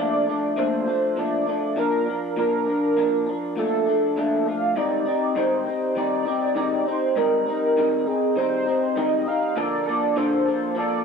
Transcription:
Already playing: clean electric guitar A#2 F3 A3
0.00 clean electric guitar D4, soft synth lead D5
0.27 clean electric guitar F3 A3 D4
0.56 clean electric guitar A#2 F3 A3 D4, soft synth lead C5
0.86 clean electric guitar F3 A3 D4
1.16 clean electric guitar A#2 F3 A3 D4, soft synth lead D5
1.46 clean electric guitar F3 A3 D4
1.76 clean electric guitar A#2 F3 D4, soft synth lead A#4
2.06 clean electric guitar F3 D4
2.36 clean electric guitar A#2 F3 D4, soft synth lead A#4
2.66 clean electric guitar F3 D4
2.97 clean electric guitar A#2 F3 D4
3.26 clean electric guitar F3 D4
3.56 clean electric guitar A#2 F3 A3 D4, soft synth lead A4
3.86 clean electric guitar F3 A3 D4
4.16 clean electric guitar A#2 F3 A3 D4
4.46 clean electric guitar F3 A3 D4, soft synth lead F5
4.76 clean electric guitar G#2 D#3 G3 C4 D#4, soft synth lead D5
5.05 clean electric guitar G3 C4 D#4
5.35 clean electric guitar G#2 D#3 G3 C4 D#4, soft synth lead C5
5.65 clean electric guitar G3 C4 D#4
5.95 clean electric guitar D#3 G3 C4 D#4, soft synth lead D5
6.25 clean electric guitar G3 C4 D#4
6.55 clean electric guitar G#2 D#3 G3 C4 D#4
6.85 clean electric guitar G3 C4 D#4, soft synth lead C5
7.16 clean electric guitar G#2 D#3 G3 C4 D#4, soft synth lead A#4
7.46 clean electric guitar G3 C4 D#4
7.76 clean electric guitar G#2 D#3 G3 C4 D#4
8.06 clean electric guitar C4 D#4, soft synth lead G#4
8.36 clean electric guitar D#3 G3 C4 D#4, soft synth lead C5
8.66 clean electric guitar G3 C4 D#4
8.96 clean electric guitar G#2 D#3 G3 C4 D#4, soft synth lead D#5
9.26 clean electric guitar G3 C4 D#4, soft synth lead F5
9.56 clean electric guitar A#2 D3 F3 A#3 D4 A4, soft synth lead D5
9.86 clean electric guitar F3 A#3 D4 A4
10.16 clean electric guitar A#2 D3 F3 A#3 D4 A4, soft synth lead C5
10.46 clean electric guitar F3 A#3 D4 A4
10.75 clean electric guitar F3 A#3 D4 A4, soft synth lead D5

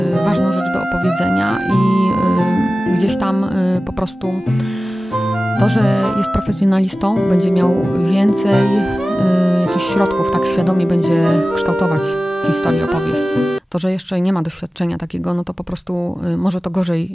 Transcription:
Already playing: steel-string acoustic guitar D3 G3 C4 E4
0.12 steel-string acoustic guitar E3, harmonica D#5
0.36 steel-string acoustic guitar F2 C4
0.61 harmonica F5
1.03 steel-string acoustic guitar F3, harmonica F5
1.50 steel-string acoustic guitar F4, harmonica G5
1.72 steel-string acoustic guitar C3 A3, harmonica C6
2.16 steel-string acoustic guitar C4
2.39 steel-string acoustic guitar F3 A3, harmonica A5
2.86 steel-string acoustic guitar F4
3.07 steel-string acoustic guitar F2 C4
3.75 steel-string acoustic guitar F3
4.24 steel-string acoustic guitar F4
4.46 steel-string acoustic guitar C3 A3
5.11 steel-string acoustic guitar A2, harmonica C5
5.34 harmonica F5
5.57 steel-string acoustic guitar B2, harmonica G5
5.79 steel-string acoustic guitar C3 C4, harmonica D#5
6.03 harmonica A4 C5 E5
6.47 steel-string acoustic guitar E3
6.93 steel-string acoustic guitar E4
7.16 steel-string acoustic guitar G2 G3
7.62 steel-string acoustic guitar C4
7.83 steel-string acoustic guitar E3 G3
8.28 steel-string acoustic guitar E4
8.51 steel-string acoustic guitar C3 C4, harmonica F5 G5 A#5
8.76 harmonica G5
8.98 harmonica D#5
9.20 steel-string acoustic guitar E3
9.66 steel-string acoustic guitar E4, harmonica F4 A4 C5
9.88 steel-string acoustic guitar G2 G3, harmonica A#4
10.11 harmonica C5
10.35 steel-string acoustic guitar C4
10.58 steel-string acoustic guitar E3 G3
11.04 steel-string acoustic guitar E4
11.25 steel-string acoustic guitar G2 D4, harmonica D#5
11.51 harmonica A#4
11.96 steel-string acoustic guitar D3, harmonica G4
12.43 steel-string acoustic guitar D4
12.67 steel-string acoustic guitar G2 B3
12.88 harmonica G4
13.12 steel-string acoustic guitar D4
13.35 steel-string acoustic guitar D3 B3

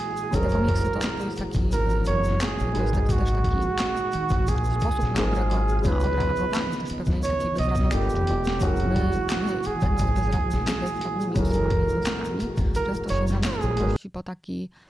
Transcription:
Already playing: tonewheel organ A#2 E3 G#3 F#4, upright piano F#3 C#4 E4 G#4 A#4, muted trumpet G#4
0.17 shaker
0.31 fingered electric bass F#1, upright piano F#3 C#4 E4, kick, closed hi-hat, shaker
0.35 upright piano G#4 C5, muted trumpet A#4
0.45 upright piano C#5
0.49 closed hi-hat, shaker
0.68 kick, closed hi-hat
0.84 muted fingered electric bass stroke, shaker
1.01 finger snap, snare, clap, closed hi-hat, shaker
1.20 shaker
1.36 muted fingered electric bass stroke, closed hi-hat, shaker
1.53 fingered electric bass G#1, kick, closed hi-hat, shaker
1.72 muted trumpet A#4, closed hi-hat, shaker
1.89 shaker
2.05 fingered electric bass F#1, muted trumpet C#5, closed hi-hat, shaker
2.24 snare, shaker
2.40 muted trumpet G#4, finger snap, snare, clap, closed hi-hat, shaker
2.59 fingered electric bass A#1, shaker
2.72 tonewheel organ D#3, upright piano G#3 D#4 F#4, closed hi-hat
2.77 fingered electric bass G#1, upright piano A#4 B4
2.93 kick, shaker
3.09 muted trumpet F#4, kick, closed hi-hat, shaker
3.26 closed hi-hat, shaker
3.44 kick, closed hi-hat
3.61 muted fingered electric bass stroke, shaker
3.78 finger snap, snare, clap, closed hi-hat, shaker
3.96 shaker
4.12 muted fingered electric bass stroke, closed hi-hat, shaker
4.29 fingered electric bass G#1, kick, closed hi-hat, shaker
4.47 fingered electric bass A#1, muted trumpet G#4, kick, closed hi-hat, shaker
4.64 shaker
4.80 kick, closed hi-hat, shaker
5.00 fingered electric bass A#1, snare, shaker
5.16 fingered electric bass G#1, tonewheel organ C3 F#3 F5, upright piano G#3 D#4 F4 F#4 A#4 C5, muted trumpet G#4, finger snap, snare, clap, closed hi-hat, shaker
5.34 shaker
5.51 closed hi-hat
5.68 shaker
5.82 upright piano C#3 C#4 D#4, tonewheel organ C#3 F3 D#4, kick, closed hi-hat, shaker
5.86 fingered electric bass C#2, tonewheel organ B3, upright piano F4 B4, muted trumpet B4
6.00 closed hi-hat, shaker
6.20 kick, closed hi-hat
6.36 muted fingered electric bass stroke, shaker
6.53 finger snap, snare, clap, closed hi-hat, shaker
6.72 snare, shaker
6.87 muted fingered electric bass stroke, closed hi-hat, shaker
7.05 fingered electric bass D#2, kick, shaker
7.10 snare
7.23 muted trumpet C#5, closed hi-hat, shaker
7.40 shaker
7.44 muted fingered electric bass stroke
7.56 fingered electric bass B1, muted trumpet D#5, closed hi-hat, shaker
7.75 kick, snare, shaker
7.91 fingered electric bass G1, upright piano G3 D4 F4 A4 A#4, tonewheel organ A3 G4, muted trumpet G4, finger snap, closed hi-hat, shaker
8.01 upright piano B4
8.09 fingered electric bass F1, shaker
8.27 fingered electric bass E1, closed hi-hat
8.44 snare, shaker
8.59 fingered electric bass F#1, tonewheel organ A#2 E3 G#3 F#4, upright piano F#3 C#4 E4, muted trumpet F#4, kick, closed hi-hat, shaker
8.64 upright piano G#4 A#4
8.76 closed hi-hat, shaker
8.96 kick, closed hi-hat
9.12 shaker
9.17 muted fingered electric bass stroke
9.29 finger snap, snare, clap, closed hi-hat, shaker
9.47 shaker
9.63 muted trumpet G#4, muted fingered electric bass stroke, closed hi-hat, shaker
9.80 fingered electric bass G#1, kick, closed hi-hat, shaker
9.98 fingered electric bass G#1, kick, closed hi-hat, shaker
10.16 shaker
10.31 kick, closed hi-hat, shaker
10.51 fingered electric bass A#1, snare, shaker
10.66 muted trumpet G#4, finger snap, snare, clap, closed hi-hat, shaker
10.86 shaker
11.01 closed hi-hat
11.21 shaker
11.34 fingered electric bass F#1, upright piano F#3 C#4 E4, kick, closed hi-hat, shaker
11.39 upright piano G#4 A4, muted trumpet A#4
11.48 upright piano A#4
11.53 closed hi-hat, shaker
11.70 kick, closed hi-hat
11.89 muted fingered electric bass stroke, shaker
12.05 finger snap, snare, clap, closed hi-hat, shaker
12.25 shaker
12.40 muted fingered electric bass stroke, closed hi-hat, shaker
12.57 fingered electric bass G#1, kick, closed hi-hat, shaker
12.75 muted trumpet A#4, closed hi-hat, shaker
12.94 muted fingered electric bass stroke, shaker
13.08 fingered electric bass F#1, muted trumpet C#5, closed hi-hat, shaker
13.27 snare, shaker
13.43 muted trumpet G#4, finger snap, snare, clap, closed hi-hat, shaker
13.62 fingered electric bass A#1, shaker
13.75 tonewheel organ B2, upright piano G#3 D#4 F#4, closed hi-hat
13.80 fingered electric bass G#1, upright piano A#4 B4

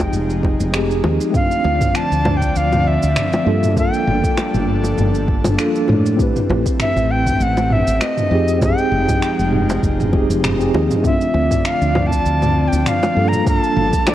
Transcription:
Already playing: analog synth pad F3 G#3 D#4, tine electric piano C4 D#4 G4 G#4, flute G5
0.00 high bongo
0.13 fretless electric bass F1, shaker
0.30 shaker
0.43 kick, high bongo
0.60 fretless electric bass F1, shaker
0.72 tine electric piano C4 D#4 G4 G#4, finger snap, shaker
0.91 shaker
1.04 fretless electric bass D#2, high bongo
1.21 shaker
1.30 analog synth pad D3 F3 C4 D5, tine electric piano A3 C4, kick
1.34 tine electric piano D4, flute F5, mid tom, shaker
1.51 shaker
1.64 fretless electric bass D2, high bongo
1.81 kick, mid tom, shaker
1.95 flute A5, finger snap, shaker
2.12 fretless electric bass D2, shaker
2.25 mid tom, high bongo
2.37 flute G5
2.42 kick, shaker
2.56 fretless electric bass D2, flute F5, shaker
2.72 mid tom, high bongo, shaker
2.87 flute E5
3.02 fretless electric bass D2, shaker
3.16 finger snap, mid tom, shaker
3.33 high bongo, shaker
3.45 fretless electric bass G2, analog synth pad G3 D4 A4, tine electric piano A#3 D4 F4 A4
3.63 mid tom, shaker
3.73 tine electric piano A#3 D4, kick, high bongo, shaker
3.78 tine electric piano F4 A4, flute G5
3.93 shaker
4.07 fretless electric bass G1, mid tom
4.24 kick, shaker
4.37 finger snap, high bongo, shaker
4.54 fretless electric bass G1, mid tom, shaker
4.83 high bongo, shaker
4.98 fretless electric bass G1, mid tom, shaker
5.15 shaker
5.28 kick
5.44 fretless electric bass G1, mid tom, high bongo, shaker
5.57 tine electric piano A#3 D4 F4 A4, finger snap, shaker
5.75 shaker
5.88 fretless electric bass A2, mid tom, high bongo
6.06 shaker
6.16 analog synth pad A3 C4, tine electric piano C4 E4, kick, shaker
6.21 tine electric piano G4 B4
6.36 mid tom, shaker
6.49 fretless electric bass A1, high bongo
6.66 kick, shaker
6.80 flute E5, finger snap, mid tom, shaker
6.96 fretless electric bass A1, high bongo, shaker
7.11 flute G5
7.27 kick, mid tom, shaker
7.40 fretless electric bass A1, flute F#5, shaker
7.57 high bongo, shaker
7.70 flute E5, mid tom
7.87 fretless electric bass A1, shaker
8.01 flute D#5, finger snap, high bongo, shaker
8.17 mid tom, shaker
8.30 fretless electric bass F2, analog synth pad F3 G#3 D#4, tine electric piano C4 D#4 G4 G#4
8.48 shaker
8.58 tine electric piano C4 D#4, kick, mid tom, high bongo, shaker
8.63 tine electric piano G4 G#4, flute G5
8.78 shaker
8.92 fretless electric bass F1
9.08 kick, mid tom, high bongo, shaker
9.22 finger snap, shaker
9.39 fretless electric bass F1, shaker
9.53 mid tom
9.69 high bongo, shaker
9.83 fretless electric bass F1, kick, shaker
10.00 mid tom, shaker
10.12 tine electric piano C4 D#4 G4 G#4, kick, high bongo
10.30 fretless electric bass F1, shaker
10.44 finger snap, mid tom, shaker
10.59 tine electric piano C4 D#4 G4 G#4, shaker
10.74 fretless electric bass D#2, high bongo
10.91 mid tom, shaker
11.01 analog synth pad D3 F3 C4 D5, tine electric piano A3 C4, kick, mid tom, shaker
11.05 tine electric piano D4 F4, flute E5
11.21 shaker
11.34 fretless electric bass D2, high bongo
11.51 kick, mid tom, shaker
11.65 flute F5, finger snap, shaker
11.81 fretless electric bass D2, shaker
11.95 mid tom, high bongo
12.07 flute A5
12.11 kick, shaker
12.25 fretless electric bass D2, shaker
12.42 mid tom, high bongo, shaker
12.68 flute G5
12.73 fretless electric bass D2, shaker
12.86 flute F5, finger snap, mid tom, shaker
13.03 high bongo, shaker
13.14 fretless electric bass G2, analog synth pad G3 D4 A4, tine electric piano A#3 D4 F4 A4
13.28 flute A#5
13.33 mid tom, shaker
13.43 tine electric piano A#3 D4, kick, high bongo, shaker
13.47 tine electric piano F4 A4, flute A5
13.63 shaker
13.77 fretless electric bass G1, mid tom
13.93 kick, shaker
14.07 flute D5, finger snap, high bongo, shaker

